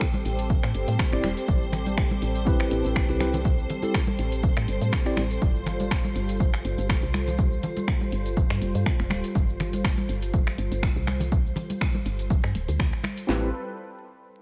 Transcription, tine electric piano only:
1.12 C4 E4 G4 D5
2.46 C4 E4 G4 B4
3.09 C4 E4 G4 B4
3.20 C4 E4 G4 B4
3.83 C4 E4 G4 A4
5.05 C4 E4 G4 D5
13.27 C4 E4 G4 B4

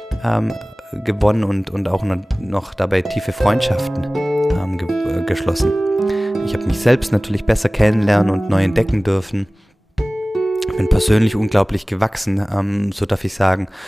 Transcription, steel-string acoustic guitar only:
Already playing: E5
0.12 A2
0.50 E5
1.21 A2 E5
1.95 E5
2.31 A2
3.05 E5
3.40 B2 C5
3.78 C#3
4.15 D3 A4
4.51 E3
4.89 E4
5.61 E3 G4
5.98 G#3
6.35 E4
6.69 E3
7.78 G#3
8.16 F#3
8.52 E3
8.88 D3
9.99 D3 A4
10.35 F#4
10.73 A4
11.08 D3

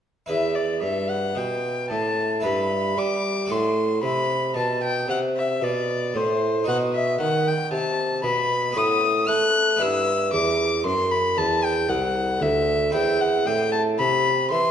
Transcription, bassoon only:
0.29 E2
0.83 G2
1.37 B2
1.91 A2
2.45 G2
2.98 G3
3.51 A2
4.02 C3
4.56 B2
5.08 C3
5.62 B2
6.15 A2
6.68 B2
7.20 D#3
7.71 C3
8.24 B2
8.76 A2
9.29 A3
9.80 G2
10.33 E2
10.85 F#2
11.37 E2
11.89 C2
12.41 D2
12.94 E2
13.47 A2
14.00 C3
14.52 E3

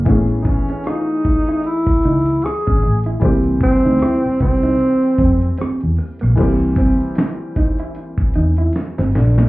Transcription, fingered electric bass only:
0.07 A1
2.05 C#2
2.68 G#1
2.84 A1
3.23 C2
3.86 D2
4.26 muted fingered electric bass stroke
4.41 C2
5.19 F2
5.61 muted fingered electric bass stroke
5.83 E2
6.23 A#1
6.38 C2
8.36 E2
8.99 G1
9.15 A#1

